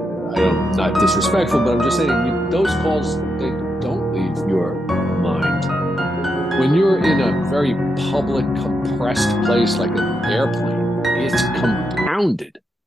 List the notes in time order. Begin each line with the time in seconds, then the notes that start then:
Already playing: F2 F3 A#3 D4
0.17 F3 A#3 D4
0.36 D#1 D#2 A#4 A#5
0.57 F#3 A#3 D#4
0.79 F#3 A#3 D#4
0.95 F#3 A#3 D#4 D#5 D#6
1.15 F#3 A#3 D#4
1.24 C#5 C#6
1.35 F#3 A#3 D#4
1.51 D2 D5 D6
1.72 F3 A#3 F4
1.80 D#5 D#6
1.90 F3 A#3 F4
2.09 F3 A#3 F4 F5 F6
2.30 F3 A#3 F4
2.48 F3 A#3 F4
2.65 D#1 D#2 F#5 F#6
2.85 D#3 A#3 A#4
3.04 D#3 A#3 A#4
3.23 D#3 A#3 A#4
3.42 D#3 A#3 A#4
3.61 D#3 A#3 A#4
3.80 A#2
3.98 D#3 A#3 A#4
4.18 D#3 A#3 A#4
4.37 D#3 A#3 A#4
4.53 D#3 A#3 A#4
4.74 D#3 A#3 A#4
4.89 F#1 F#2 C#5 C#6
5.08 C#3 A#3 A#4
5.25 C#3 A#3 A#4
5.42 C#3 A#3 A#4 F5 F6
5.63 C#3 A#3 A#4
5.69 D#5 D#6
5.81 C#3 A#3 A#4
5.98 F2 F5 F6
6.16 F3 C#4 G#4
6.24 F#5 F#6
6.35 F3 C#4 G#4
6.51 F3 C#4 G#4 G#5 G#6
6.70 F3 C#4 G#4
6.88 F3 C#4 G#4
7.01 F#1 F#2 A#6
7.05 A#5
7.24 C#3 C#4 F#4
7.42 C#3 C#4 F#4
7.60 C#3 C#4 F#4
7.78 C#3 C#4 F#4
7.97 C#3 C#4 F#4
8.13 C#2
8.31 C#3 C#4 F#4
8.48 C#3 C#4 F#4
8.65 C#3 C#4 F#4
8.82 C#3 C#4 F#4
9.00 C#3 C#4 F#4
9.16 G#1 G#2 G#5 G#6
9.37 F3 B3 F4
9.45 F5 F6
9.57 F3 B3 F4
9.73 F3 B3 F4
9.91 F3 B3 F4
9.97 F#5 F#6
10.08 F3 B3 F4
10.24 A#2 G#5 G#6
10.42 F3 A#3 D4
10.59 F3 A#3 D4
10.77 F3 A#3 D4
10.97 F3 A#3 D4
11.05 A#5 A#6
11.15 F3 A#3 D4
11.33 B1 B2 G#5 G#6
11.54 D#3 F#3 F#4
11.64 F#5 F#6
11.77 D#3 F#3 F#4
11.97 D#3 F#3 F#4 B5 B6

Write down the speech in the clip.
I don't not disrespectful, but I'm just saying you, those calls they don't leave your mind when you're in a very public, compressed place like an airplane. It's compounded.